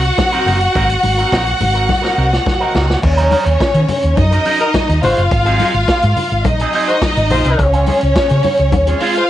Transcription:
Already playing: F#4 F#5
0.04 muted clean electric guitar stroke, closed hi-hat
0.17 muted clean electric guitar stroke, kick, snare, closed hi-hat, high conga
0.32 F#3 C4 D#4 A#4, closed hi-hat
0.46 F#1 F#3 C4 D#4 A#4, open hi-hat, low conga
0.60 muted clean electric guitar stroke, closed hi-hat
0.74 G#1 F#3 C4 D#4 A#4, kick, closed hi-hat, muted conga
0.90 muted clean electric guitar stroke, closed hi-hat
1.03 G#1, muted clean electric guitar stroke, open hi-hat, high conga
1.17 F#3 C4 D#4 A#4, closed hi-hat
1.31 A#1 F#3 C4 D#4 A#4, kick, snare, closed hi-hat
1.46 muted clean electric guitar stroke, closed hi-hat
1.60 G#1, muted clean electric guitar stroke, open hi-hat, muted conga, high conga, low conga
1.74 F#3 C4 D#4 A#4, closed hi-hat
1.88 muted clean electric guitar stroke, kick, snare, muted conga, high conga
2.02 F#3 C4 D#4 A#4, snare
2.16 C2 F#3 C4 D#4 A#4
2.31 muted clean electric guitar stroke, snare
2.46 muted clean electric guitar stroke, kick, snare, muted conga, high conga
2.60 F#3 C4 D#4 A#4
2.74 C#2 F#3 C4 D#4 A#4, snare, muted conga, low conga
2.88 muted clean electric guitar stroke, snare
3.02 D#2 C#4 C#5, muted clean electric guitar stroke, kick, crash, muted conga
3.16 F#3 C#4 D#4 A#4, closed hi-hat
3.31 F#3 C#4 D#4 A#4, open hi-hat, muted conga, high conga
3.45 D#2, muted clean electric guitar stroke, closed hi-hat
3.60 muted clean electric guitar stroke, kick, snare, closed hi-hat
3.74 D#3, muted clean electric guitar stroke, closed hi-hat
3.88 open hi-hat, muted conga, high conga, low conga
4.02 D#2, muted clean electric guitar stroke, closed hi-hat
4.17 F#2 D#4 D#5, muted clean electric guitar stroke, kick, closed hi-hat, muted conga, high conga
4.31 F#3 C#4 D#4 A#4, closed hi-hat
4.45 F#3 C#4 D#4 A#4, open hi-hat, muted conga
4.59 F#3 D#4 A#4, muted clean electric guitar stroke, closed hi-hat
4.74 muted clean electric guitar stroke, kick, snare, closed hi-hat, muted conga, high conga
4.88 D#2, muted clean electric guitar stroke, closed hi-hat
5.02 G#1 G#3 F4 F#4 C5 F5, open hi-hat, muted conga, low conga
5.17 F#1, muted clean electric guitar stroke, closed hi-hat
5.31 G#1, muted clean electric guitar stroke, kick, closed hi-hat, muted conga
5.45 F#3 C4 D#4 G#4, closed hi-hat
5.59 F#3 C4 D#4 G#4, open hi-hat, muted conga, high conga
5.74 G#1, muted clean electric guitar stroke, closed hi-hat
5.88 muted clean electric guitar stroke, kick, snare, closed hi-hat, muted conga
6.02 G#2, muted clean electric guitar stroke, closed hi-hat
6.17 open hi-hat, high conga, low conga
6.30 G#1, muted clean electric guitar stroke, closed hi-hat
6.45 A#1 D#4 D#5, muted clean electric guitar stroke, kick, closed hi-hat, high conga
6.59 F#3 C4 D#4 G#4, closed hi-hat
6.73 F#3 C4 D#4 G#4, open hi-hat
6.88 G#3 F#4 C5, muted clean electric guitar stroke, closed hi-hat
7.02 muted clean electric guitar stroke, kick, snare, closed hi-hat, muted conga, high conga
7.17 G#1, muted clean electric guitar stroke, closed hi-hat
7.30 A#1 G#3 F4 C5, open hi-hat, muted conga, low conga
7.45 C2, muted clean electric guitar stroke, closed hi-hat
7.59 C#2 C#4 C#5, muted clean electric guitar stroke, kick, closed hi-hat
7.73 G#3 C4 F4 G#4, closed hi-hat
7.86 G#3 C4 F4 G#4, open hi-hat, high conga
8.01 C#2, muted clean electric guitar stroke, closed hi-hat
8.15 muted clean electric guitar stroke, kick, snare, closed hi-hat, muted conga
8.29 C#3, muted clean electric guitar stroke, closed hi-hat
8.43 open hi-hat, muted conga, high conga, low conga
8.57 C#2, muted clean electric guitar stroke, closed hi-hat
8.72 D#2, muted clean electric guitar stroke, kick, closed hi-hat, muted conga, high conga
8.87 G#3 C4 F4 G#4, closed hi-hat
9.00 G#3 C4 F4 G#4 F5, open hi-hat, muted conga
9.15 G#3 F4 C5, muted clean electric guitar stroke, closed hi-hat

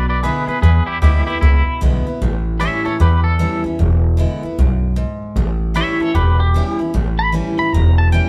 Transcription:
Already playing: B1 B2
0.09 B4 D5
0.23 D3 G#3 B3 E4 G#4 B4
0.47 B3 E4 G#4 B4, muted upright bass stroke
0.62 E2 G#4 B4
0.86 E4 G4, muted upright bass stroke
1.02 D2 D3 G#3 B3 E4 G4
1.26 B3 E4 G4
1.41 C#2 B2 E4
1.67 muted upright bass stroke
1.81 B1 D3 G#3 B3 E4
2.07 B3 E4, muted upright bass stroke
2.21 A1 A2
2.60 E3 G3 C#4 E4 C#5 E5
2.85 C#4 E4 A4 C#5, muted upright bass stroke
3.00 E2 G4 B4
3.24 A4
3.39 E3 G3 C#4 E4
3.64 C#4 E4, muted upright bass stroke
3.79 E1 E2
4.17 D3 G#3 B3 E4
4.43 B3 E4, muted upright bass stroke
4.58 B1 F#2
4.96 G#2
5.22 muted upright bass stroke
5.36 A1 A2
5.74 E3 G3 C#4 E4 C#5 E5
6.00 C#4 E4 A4 C#5, muted upright bass stroke
6.14 E1 E2 G4 B4
6.40 G4
6.54 E3 G3 C#4 E4
6.79 C#4 E4, muted upright bass stroke
6.94 A1 A2
7.19 B5
7.32 E3 G3 C#4 E4
7.58 E4 B5, muted upright bass stroke
7.73 E1 E2 A#5
7.98 A5
8.12 E3 G3 C#4 E4 G5

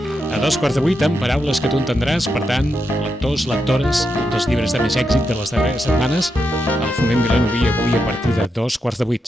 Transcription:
0.04 D#2 G4, long guiro
0.20 A#3 D#4 G4
0.36 A#3 D#4 F4, high conga, short guiro
0.52 F4, short guiro
0.67 A#1 G4, long guiro
0.84 high conga
0.99 G2 A#3 D#4 G4, high conga, short guiro
1.15 short guiro
1.31 D#2, bombo low, long guiro
1.47 A#3 D#4 G4
1.62 A#3 D#4 G4, bombo rim, high conga, short guiro
1.78 short guiro
1.94 A#1, bombo low, long guiro
2.10 high conga
2.25 G2 A#3 D#4 G4, bombo rim, high conga, short guiro
2.42 bombo rim, short guiro
2.57 G#1, bombo low, long guiro
2.73 C4 D#4 G#4
2.89 C4 D#4 G#4, bombo rim, high conga, short guiro
3.04 short guiro
3.20 D#2, bombo low, long guiro
3.36 high conga
3.52 C2 C4 D#4 G#4, bombo rim, high conga, short guiro
3.68 D#4, short guiro
3.83 A#1 F4, bombo low, long guiro
3.99 D4 F4 A#4
4.15 D4 F4 G#4, bombo rim, high conga, short guiro
4.31 F4, short guiro
4.46 F2 D4, bombo low, long guiro
4.62 high conga
4.77 D2 D4 F4 A#4, bombo rim, high conga, short guiro
4.93 D#4, short guiro
5.09 D#2 A#3 D#4 G4, bombo low, high conga, long guiro
5.56 D#2 A#3 D#4 G4, bombo low, high conga, long guiro
5.88 D#2 A#3 D#4 F4 G4, bombo low, high conga, long guiro
6.21 F4
6.35 D#2 G4, bombo low, cowbell, high conga, long guiro
6.52 D#4 G4 A#4
6.66 D#4 G4 A#4 C5, bombo rim, high conga, short guiro
6.82 C5, short guiro
6.98 A#1, cowbell, high conga, low conga, long guiro
7.14 D#4 G4 A#4
7.29 F2 D#4 G4 C5, bombo low, bombo rim, high conga, low timbale, short guiro
7.46 A#4, short guiro
7.61 A#1 G#4, bombo low, cowbell, high conga, low conga, long guiro
7.77 D4 F4 A#4
7.93 D4 F4 G4 A#4, bombo rim, high conga, short guiro
8.09 short guiro
8.24 F2 F4, cowbell, high conga, low conga, long guiro
8.40 D4 F4 A#4, bombo rim

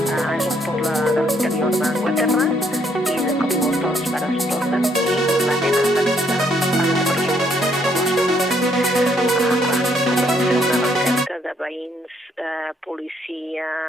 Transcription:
Already playing: C#3 E3 G#3 B3 E4 G#4, downlifter
0.06 B3, shaker
0.17 B4, shaker
0.29 E4
0.40 C#5, shaker
0.50 B3, shaker
0.61 shaker
0.73 B3 A#4
0.84 E4, shaker
0.95 B3, shaker
1.06 B4, shaker
1.17 E4
1.28 C#5, shaker
1.39 D#3 F#3 B3 F#4, shaker
1.50 shaker
1.62 B3
1.73 F#4, shaker
1.84 B3, shaker
1.95 B4, shaker
2.06 D#4 F#4
2.17 D#5, shaker
2.29 B3, shaker
2.39 shaker
2.51 B3
2.62 F#4, shaker
2.73 B3, shaker
2.84 B4, shaker
2.95 F#4
3.06 D#5, shaker
3.17 B3 C#4, shaker
3.28 shaker
3.40 B3
3.50 F#4, shaker
3.62 B3, shaker
3.73 B4, shaker
3.84 F#4
3.95 D#5, shaker
4.05 B3, shaker
4.17 shaker
4.28 B3
4.40 F#4, shaker
4.51 B3, shaker
4.61 B4, shaker
4.73 F#4
4.84 D#5, shaker
4.95 C#3 A#3 E4 A#4 C#5, shaker
5.06 F#4, shaker
5.17 A#3 F#4
5.28 E4 C#5, shaker
5.40 A#3 F#4, shaker
5.51 F#4 A#4, shaker
5.62 E4 F#4 G#4
5.73 C#5, shaker
5.84 A#3 F#4, shaker
5.95 F#4, shaker
6.06 A#3 C#5
6.17 E4 F#4, shaker
6.28 A#3 F#4, shaker
6.39 A#4 D#5, shaker
6.51 E4 F#4
6.61 F#4 C#5, shaker
6.73 A#3 E4 G#4 F#5, shaker
6.83 F#4, shaker
6.95 A#3 F#4
7.06 E4 C#5, shaker
7.17 A#3 F#4, shaker
7.28 F#4 A#4, shaker
7.39 E4 C#5
7.51 F#4 C#5, shaker
7.62 A#3 D#5, shaker
7.73 F#4, shaker
7.84 A#3 F#4 C#5
7.95 E4 F#4, shaker
8.06 A#3 F#4, shaker
8.17 A#4 C#5, shaker
8.28 E4 F#4
8.39 F#4 C#5, shaker
8.51 C#3 B3 F#4 B4 C#5, shaker
8.62 B3, shaker
8.73 B3
8.84 F#4 B4, shaker
8.95 B3, shaker
9.06 B3 C#5, shaker
9.17 B3 F#4 A#4
9.28 B4 F#5, shaker
9.39 B3, shaker
9.50 B3, shaker
9.62 B3 B4
9.73 B3 F#4, shaker
9.84 B3, shaker
9.95 C#5, shaker
10.06 B3 F#4
10.17 B3 F#5, shaker
10.28 B3 F#4 E5, shaker
10.39 B3, shaker
10.51 B3
10.62 F#4 B4, shaker
10.73 B3, shaker
10.84 B3 C#5, shaker
10.95 F#4 B4
11.06 B3 F#5, shaker
11.17 B3 C#5, reverse cymbal, shaker

